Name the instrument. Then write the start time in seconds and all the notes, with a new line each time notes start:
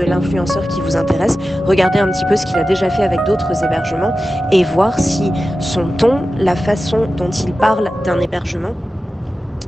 fm electric piano
0.05 D#3 F#3 C#4
0.50 C#5
1.84 F#5
2.54 F5
3.18 D#5
3.63 F#5
4.97 D#3 F#3 C#4
7.60 C5
7.66 C#5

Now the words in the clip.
l'influenceur qui vous intéresse, regardez un petit peu ce qu'il a déjà fait avec d'autres hébergements et voir si son ton, la façon dont il parle d'un hébergement